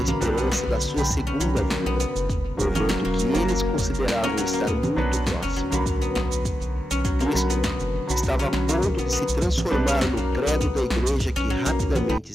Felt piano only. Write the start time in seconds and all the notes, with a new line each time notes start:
0.21 G3 B3 D4 G4 B4
0.97 D3 G5 B5
2.57 F#3 A#3 C#4 F#4
2.61 A#4
3.32 F#3 A#3 C#4 F#4
3.36 A#4
4.23 F#3 A#3 C#4 F#4 A#4
4.96 F#3 B3 D4 F#4 B4
5.71 D3 F#3 F#4
5.75 B5
7.32 D3 F#3 F#4
7.36 B5
8.07 D3 F#3 F#4 B5
9.70 G3 B3 D4 G4 B4
12.10 D3 G5 B5